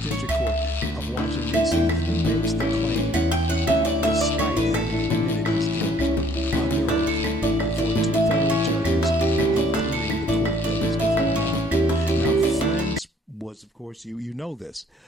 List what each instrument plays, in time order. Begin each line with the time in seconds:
Already playing: picked electric bass A1
0.11 cuban tres C#5, high bongo, short guiro
0.29 picked electric bass C#2, cuban tres E5, high bongo, short guiro, claves
0.47 high bongo, long guiro
0.64 high bongo
0.82 picked electric bass D2, high bongo, low bongo, short guiro, claves
1.01 short guiro
1.17 nylon-string guitar D3 A3 D4 E4, high bongo, long guiro
1.36 high bongo
1.54 nylon-string guitar D3 A3 D4 E4, cuban tres E5, high bongo, short guiro, claves
1.71 picked electric bass E2, nylon-string guitar A3 D4 E4, cuban tres G5, high bongo, short guiro
1.89 muted nylon-string guitar stroke, high bongo, long guiro, claves
2.07 nylon-string guitar A3 D4 E4, high bongo
2.25 picked electric bass A1, nylon-string guitar D3 A3 D4 E4, high bongo, low bongo, short guiro
2.42 nylon-string guitar A3 D4 E4, short guiro
2.60 nylon-string guitar E3 G3 C#4 E4, high bongo, long guiro, claves
2.78 high bongo
2.96 nylon-string guitar E3 G3 C#4 E4, high bongo, short guiro
3.14 picked electric bass E2, nylon-string guitar G3 C#4 E4, cuban tres F#5, high bongo, short guiro, claves
3.31 cuban tres G5, muted nylon-string guitar stroke, high bongo, long guiro
3.49 nylon-string guitar G3 C#4 E4, cuban tres F#5, high bongo
3.67 picked electric bass D2, nylon-string guitar E3 G3 C#4 E4, cuban tres E5, high bongo, low bongo, short guiro, claves
3.85 nylon-string guitar G3 C#4 E4, cuban tres D5, short guiro
4.02 nylon-string guitar D3 A3 D4 E4, cuban tres E5, high bongo, long guiro
4.21 cuban tres D5, high bongo
4.38 nylon-string guitar D3 A3 D4 E4, cuban tres C#5, high bongo, short guiro, claves
4.56 picked electric bass A1, nylon-string guitar A3 D4 E4, cuban tres B4, high bongo, short guiro
4.74 cuban tres A4, muted nylon-string guitar stroke, high bongo, long guiro, claves
4.92 nylon-string guitar A3 D4 E4, high bongo
5.10 picked electric bass A1, nylon-string guitar D3 A3 D4 E4, high bongo, low bongo, short guiro
5.28 nylon-string guitar A3 D4 E4, short guiro
5.45 nylon-string guitar E3 G3 C#4 E4, high bongo, long guiro, claves
5.63 high bongo
5.81 nylon-string guitar E3 G3 C#4 E4, high bongo, short guiro
5.99 picked electric bass C#2, nylon-string guitar G3 C#4 E4, short guiro, claves
6.17 muted nylon-string guitar stroke, low bongo, long guiro
6.35 nylon-string guitar G3 C#4 E4
6.52 picked electric bass D2, nylon-string guitar E3 G3 C#4 E4, low bongo, short guiro, claves
6.71 nylon-string guitar G3 C#4 E4, low bongo, short guiro
6.89 nylon-string guitar D3 A3 D4 E4, cuban tres D4, high bongo, long guiro
7.06 cuban tres A4, high bongo
7.24 nylon-string guitar D3 A3 D4 E4, high bongo, short guiro, claves
7.42 picked electric bass A1, nylon-string guitar A3 D4 E4, cuban tres D5, high bongo, short guiro
7.60 muted nylon-string guitar stroke, high bongo, long guiro, claves
7.77 nylon-string guitar A3 D4 E4, cuban tres D5, high bongo
7.95 picked electric bass A1, nylon-string guitar D3 A3 D4 E4, high bongo, low bongo, short guiro
8.13 nylon-string guitar A3 D4 E4, cuban tres E4, short guiro
8.31 nylon-string guitar E3 G3 C#4 E4, high bongo, long guiro, claves
8.49 cuban tres C#4, high bongo
8.67 nylon-string guitar E3 G3 C#4 E4, high bongo, short guiro
8.84 picked electric bass E2, nylon-string guitar G3 C#4 E4, cuban tres G4, high bongo, short guiro, claves
9.02 cuban tres E4, muted nylon-string guitar stroke, high bongo, long guiro
9.20 nylon-string guitar G3 C#4 E4, cuban tres G4, high bongo
9.38 picked electric bass D2, nylon-string guitar E3 G3 C#4 E4, high bongo, low bongo, short guiro, claves
9.56 nylon-string guitar G3 C#4 E4, cuban tres D5, short guiro
9.74 nylon-string guitar D3 A3 D4 E4, cuban tres D4, high bongo, long guiro
9.92 cuban tres A4, high bongo
10.10 nylon-string guitar D3 A3 D4 E4, high bongo, short guiro, claves
10.27 picked electric bass A1, nylon-string guitar A3 D4 E4, cuban tres D5, high bongo, short guiro
10.45 muted nylon-string guitar stroke, high bongo, long guiro, claves
10.63 nylon-string guitar A3 D4 E4, cuban tres D5, high bongo
10.81 picked electric bass A1, nylon-string guitar D3 A3 D4 E4, high bongo, low bongo, short guiro
10.99 nylon-string guitar A3 D4 E4, cuban tres E4, short guiro
11.17 nylon-string guitar E3 G3 C#4 E4, high bongo, long guiro, claves
11.35 cuban tres C#4, high bongo
11.53 nylon-string guitar E3 G3 C#4 E4, high bongo, short guiro
11.71 picked electric bass E2, nylon-string guitar G3 C#4 E4, cuban tres G4, high bongo, short guiro, claves
11.89 cuban tres E4, muted nylon-string guitar stroke, high bongo, long guiro
12.07 nylon-string guitar G3 C#4 E4, cuban tres G4, high bongo
12.25 picked electric bass D2, nylon-string guitar E3 G3 C#4 E4, high bongo, low bongo, short guiro, claves
12.43 nylon-string guitar G3 C#4 E4, cuban tres D5, short guiro
12.61 nylon-string guitar D3 A3 D4 E4, cuban tres D4, high bongo, long guiro
12.79 cuban tres A4, high bongo